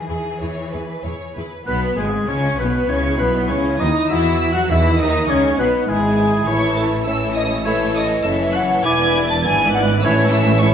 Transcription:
Already playing: cello section E3, violin section G#4
0.08 double bass section E2, viola section E4 G#4, violin section G#4
0.39 double bass section E2, viola section E4 G#4, violin section C#5
0.72 double bass section E2, viola section E4 G#4, violin section B4
1.03 double bass section E2, viola section E4 G#4, violin section C#5
1.36 double bass section E2, viola section E4 G#4, violin section B4
1.66 double bass section B1, cello section B2, violin section B3 B5, french horn section B3, viola section B3, oboe B4, flute B4, clarinet B4
1.96 double bass section G#1, cello section G#2, french horn section G#3, violin section G#3 G#5, viola section G#3, clarinet G#4, flute G#4, oboe G#4
2.28 double bass section C#2, cello section C#3, violin section C#4 C#6, french horn section C#4, viola section C#4, clarinet C#5, oboe C#5, flute C#5
2.58 double bass section B1, cello section B2, violin section B3 B5, french horn section B3, viola section B3, clarinet B4, flute B4, oboe B4
2.88 double bass section C#2, cello section C#3, violin section C#4 C#6, french horn section C#4, viola section C#4, bassoon E4, clarinet C#5, flute C#5, oboe C#5
3.19 double bass section B1, cello section B2, french horn section B3, violin section B3 B5, viola section B3, clarinet B4, oboe B4, flute B4
3.47 double bass section C#2, cello section C#3, french horn section C#4, violin section C#4 C#6, viola section C#4, clarinet C#5, oboe C#5, flute C#5
3.79 double bass section D#2, cello section D#3, french horn section D#4, violin section D#4 D#6, viola section D#4, clarinet D#5, oboe D#5, flute D#5
4.09 double bass section E2, cello section E3, french horn section E4, violin section E4 E6, viola section E4, bassoon F#4, oboe E5, clarinet E5, flute E5
4.53 cello section F#3, french horn section F#4, violin section F#4 F#6, viola section F#4, oboe F#5, clarinet F#5, flute F#5
4.68 double bass section E2, cello section E3, bassoon D#4, french horn section E4, viola section E4, violin section E4 E6, oboe E5, flute E5, clarinet E5
4.99 double bass section D#2, cello section D#3, violin section D#4 D#6, french horn section D#4, viola section D#4, clarinet D#5, oboe D#5, flute D#5
5.28 double bass section C#2, cello section C#3, french horn section C#4, violin section C#4 C#6, viola section C#4, clarinet C#5, oboe C#5, flute C#5
5.58 double bass section B1, cello section B2, french horn section B3, violin section B3 B5, viola section B3, flute B4, clarinet B4, oboe B4
5.86 double bass section G#1, cello section G#2, french horn section G#3, viola section G#3, bassoon E4, flute G#4, oboe G#4, clarinet G#4, violin section G#5
5.90 violin section G#3
6.46 double bass section A1, cello section A2, french horn section E3 E4, viola section E3 E4, clarinet E4, violin section A4 C#5 C#6, oboe C#5, flute C#5
6.76 flute A4, violin section A5
7.05 viola section E3 E4, bassoon C#4, violin section A4 C#5 E6, flute E5
7.35 flute D#5, violin section D#6
7.65 viola section E3 E4, bassoon A3, clarinet E4, violin section A4 C#5 E6, oboe C#5, flute E5
7.96 flute D#5, violin section D#6
8.23 double bass section F#1, cello section F#2, viola section E3 E4, bassoon C#4, violin section A4 C#5 E6, flute E5
8.52 flute F#5, violin section F#6
8.84 double bass section E1, cello section E2, viola section E3 E4, french horn section D4, bassoon E4, clarinet E4, violin section B4 D5 G#6, oboe D5, flute G#5
9.30 flute A5, violin section A6
9.43 double bass section G#1, cello section G#2, viola section E3 E4, bassoon B3, violin section B4 D5 G#6, flute G#5
9.71 flute F#5, violin section F#6
10.01 double bass section A1, cello section A2, viola section E3 E4, french horn section C#4, bassoon C#4, violin section A4 C#5 E6, oboe C#5
10.05 clarinet E4, flute E5
10.30 flute E5, violin section E6
10.59 bassoon E4, violin section A4 C#5 C#6, flute C#5
10.63 viola section E3 E4

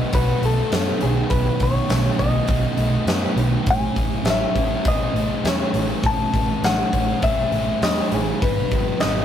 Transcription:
Already playing: distorted electric guitar B2 D#3 A3 B3, clean electric guitar D#5
0.12 picked electric bass B1, distorted electric guitar F#4, clean electric guitar B4, kick, open hi-hat
0.42 picked electric bass B1, distorted electric guitar A3, clean electric guitar A4, open hi-hat
0.72 picked electric bass F#2, distorted electric guitar B3, snare, open hi-hat
1.01 picked electric bass B1, distorted electric guitar D#3, clean electric guitar G#4, open hi-hat
1.30 picked electric bass B1, distorted electric guitar B2, clean electric guitar B4, kick, open hi-hat
1.60 picked electric bass B1, distorted electric guitar D#3, clean electric guitar C#5, kick, open hi-hat
1.89 picked electric bass B1, distorted electric guitar A3, snare, open hi-hat
2.19 picked electric bass B1, distorted electric guitar B3, clean electric guitar D#5, kick, open hi-hat
2.48 picked electric bass B1, distorted electric guitar F#4, kick, open hi-hat
2.77 picked electric bass B1, distorted electric guitar A3, open hi-hat
3.06 picked electric bass F#2, distorted electric guitar B3, snare, open hi-hat
3.36 picked electric bass B1, distorted electric guitar D#3, open hi-hat
3.66 picked electric bass A1, distorted electric guitar A2, kick, open hi-hat
3.71 clean electric guitar G#5
3.96 picked electric bass A1, distorted electric guitar E3, kick, open hi-hat
4.24 picked electric bass A1, distorted electric guitar A3, snare, open hi-hat
4.30 clean electric guitar E5
4.56 picked electric bass A1, distorted electric guitar C#4, kick, open hi-hat
4.85 picked electric bass A1, distorted electric guitar G#4, clean electric guitar D#5, kick, open hi-hat
5.14 picked electric bass A1, distorted electric guitar A3, open hi-hat
5.44 picked electric bass E2, distorted electric guitar C#4, clean electric guitar C#5, snare, open hi-hat
5.74 picked electric bass A1, distorted electric guitar E3, open hi-hat
6.03 picked electric bass A1, distorted electric guitar A2, clean electric guitar A5, kick, open hi-hat
6.34 picked electric bass A1, distorted electric guitar E3, kick, open hi-hat
6.63 picked electric bass A1, distorted electric guitar A3, clean electric guitar F#5, snare, open hi-hat
6.93 picked electric bass A1, distorted electric guitar C#4, kick, open hi-hat
7.22 picked electric bass A1, distorted electric guitar G#4, clean electric guitar E5, kick, open hi-hat
7.52 picked electric bass A1, distorted electric guitar A3, open hi-hat
7.82 picked electric bass E2, distorted electric guitar C#4, clean electric guitar D#5, snare, open hi-hat
8.12 picked electric bass A1, distorted electric guitar E3, clean electric guitar G#4, open hi-hat
8.42 picked electric bass G#1, distorted electric guitar G#2, clean electric guitar B4, kick, open hi-hat
8.71 picked electric bass G#1, distorted electric guitar F#3, kick, open hi-hat
9.00 picked electric bass G#1, distorted electric guitar B3, clean electric guitar D#5, snare, open hi-hat

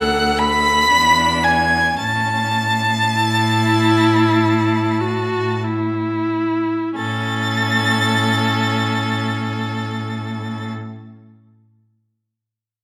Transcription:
Already playing: cello D2, viola A4, violin F#5 F#6
0.38 violin B5 B6
0.90 cello E2, viola D4
1.44 violin G#5 G#6
1.98 cello A2, viola C#4, violin A5 A6
3.14 viola E4
5.00 viola F#4
5.64 viola E4
6.95 cello A2, viola C#4, violin A4 A6

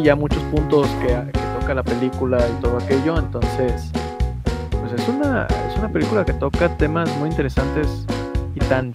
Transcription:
Already playing: upright piano D#4 F#4 B4
0.05 picked electric bass A#1, closed hi-hat
0.19 picked electric bass B1
0.30 picked electric bass C#2, upright piano C#4 F4 G#4, kick, snare, closed hi-hat
0.56 picked electric bass C#3, upright piano C#4 F4 G#4, kick, closed hi-hat
0.71 snare
0.82 picked electric bass G#1, upright piano C#4 F4 G#4, snare, closed hi-hat
1.09 picked electric bass C#3, kick, closed hi-hat
1.34 picked electric bass G#1, upright piano C4 F#4 G#4, kick, snare, closed hi-hat
1.61 picked electric bass D#2, kick, closed hi-hat
1.85 upright piano C4 F#4 G#4, snare, closed hi-hat
2.13 picked electric bass F2, closed hi-hat
2.26 picked electric bass F#2
2.38 picked electric bass F#1, upright piano C#4 F#4 A#4, kick, snare, closed hi-hat
2.63 picked electric bass F#2, upright piano C#4 F#4 A#4, kick, closed hi-hat
2.78 snare
2.89 upright piano C#4 F#4 A#4, snare, closed hi-hat
3.16 picked electric bass G1, kick, closed hi-hat
3.41 picked electric bass G#1, upright piano B3 F#4 G#4, kick, snare, closed hi-hat
3.68 picked electric bass D#2, kick, closed hi-hat
3.93 upright piano B3 F#4 G#4, snare, closed hi-hat
4.20 picked electric bass B1, kick, closed hi-hat
4.45 picked electric bass D#2, upright piano B3 F#4 A#4, kick, snare, closed hi-hat
4.72 picked electric bass G#2, upright piano B3 F#4 G#4, kick, closed hi-hat
4.97 upright piano B3 F#4 G#4, snare, closed hi-hat
5.23 picked electric bass G1, closed hi-hat
5.49 picked electric bass G#1, upright piano B3 F#4 G#4, kick, snare, closed hi-hat
5.76 picked electric bass D#2, kick, closed hi-hat
6.01 picked electric bass G#2, upright piano B3 F#4 G#4, snare, closed hi-hat
6.27 picked electric bass D#2, kick, closed hi-hat
6.53 picked electric bass D#2, upright piano B3 F#4 G#4, kick, snare, closed hi-hat
6.79 picked electric bass G#2, upright piano B3 F#4 G#4, kick, closed hi-hat
7.06 upright piano B3 F#4 G#4, snare, closed hi-hat
7.31 picked electric bass C2, closed hi-hat
7.57 picked electric bass C#2, upright piano C#4 F4 B4, kick, snare, closed hi-hat
7.83 picked electric bass G#1, kick, closed hi-hat
8.08 upright piano C#4 F4 B4, snare, closed hi-hat
8.35 picked electric bass F1, kick, closed hi-hat
8.59 picked electric bass G#1, upright piano C#4 F4 B4, kick, snare, closed hi-hat

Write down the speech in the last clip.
ya muchos puntos que, que toca la película y todo aquello. Entonces, pues es una, es una película que toca temas muy interesantes y tan